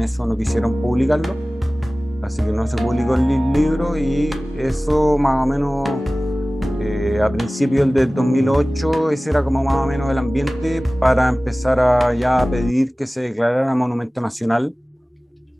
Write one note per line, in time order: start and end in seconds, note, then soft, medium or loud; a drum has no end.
0.00 0.31 B1 medium
0.00 0.42 F#3 medium
0.00 0.42 B3 medium
0.00 0.43 C#4 medium
0.00 0.44 D#4 medium
0.00 0.44 A#4 medium
0.08 cajon slap soft
0.29 0.46 A#1 medium
0.44 1.58 C#2 loud
0.44 2.72 G#3 medium
0.44 2.73 A#3 medium
0.44 2.74 C#4 medium
0.44 2.74 F4 medium
0.44 cajon bass loud
0.49 2.75 A#4 medium
0.85 cajon slap soft
1.24 cajon slap loud
1.62 2.36 C#2 loud
1.62 cajon bass medium
1.82 cajon bass medium
2.01 cajon slap soft
2.39 3.13 C#2 loud
2.39 2.75 D#5 medium
2.39 cajon bass medium
2.77 3.54 G#3 medium
2.77 3.54 A#3 medium
2.77 3.52 C#4 soft
2.77 3.55 F4 soft
2.77 3.55 A#4 medium
2.77 2.97 F5 medium
2.77 cajon slap loud
2.99 3.15 G#5 medium
3.16 3.53 C#2 loud
3.16 3.52 A#5 medium
3.16 cajon bass medium
3.52 4.66 D#1 loud
3.52 5.80 F#3 medium
3.52 5.81 C#4 medium
3.52 5.81 D#4 medium
3.52 5.82 F4 medium
3.52 cajon bass loud
3.57 3.63 G#4 medium
3.64 5.86 A#4 medium
3.93 cajon slap soft
4.32 cajon slap loud
4.70 5.81 D#1 loud
4.70 cajon bass medium
4.90 cajon bass medium
5.08 cajon slap soft
5.46 cajon slap soft
5.84 6.62 G3 medium
5.84 6.62 B3 medium
5.84 6.62 D4 medium
5.84 6.63 F#4 medium
5.84 6.63 A4 medium
5.84 cajon slap loud
6.06 6.47 G1 loud
6.06 cajon bass loud
6.24 cajon slap soft
6.45 6.62 F#1 medium
6.60 7.02 F#1 loud
6.60 8.12 F#3 medium
6.60 8.13 A#3 medium
6.60 8.13 C#4 medium
6.60 8.14 F4 medium
6.60 cajon bass loud
6.65 8.14 G#4 medium
7.01 7.37 C#2 loud
7.01 cajon slap soft
7.40 cajon slap loud
7.77 8.39 C#3 loud
7.77 cajon bass medium
7.98 cajon bass loud
8.14 9.66 F#3 medium
8.14 9.66 B3 medium
8.14 9.67 C#4 medium
8.14 9.68 D#4 medium
8.14 cajon slap soft
8.19 9.68 G#4 medium
8.37 8.54 G#2 medium
8.54 8.91 C#2 loud
8.54 cajon bass medium
8.65 cajon slap soft
8.75 cajon slap soft
8.84 cajon slap soft
8.93 cajon slap medium
9.32 9.68 C#2 loud
9.32 cajon bass medium
9.68 10.81 B1 loud
9.68 12.34 F#3 medium
9.68 12.35 B3 medium
9.68 12.35 C#4 medium
9.68 12.36 D#4 medium
9.68 cajon bass loud
9.73 12.37 A#4 medium
10.09 cajon slap soft
10.47 cajon slap loud
10.85 11.05 B1 loud
10.85 cajon bass medium
11.06 12.35 B1 loud
11.06 cajon bass medium
11.24 cajon slap soft
11.62 cajon slap soft
12.01 cajon slap loud
12.22 cajon slap medium
12.37 12.72 F#1 loud
12.37 12.72 F#3 medium
12.37 12.72 A#3 medium
12.37 12.72 C#4 medium
12.37 12.72 F4 medium
12.37 cajon bass loud
12.42 12.72 G#4 medium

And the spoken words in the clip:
eso no quisieron publicarlo, así que no se publicó el libro y eso más o menos eh, a principios del 2008 ese era como más o menos el ambiente para empezar a ya pedir que se declarara monumento nacional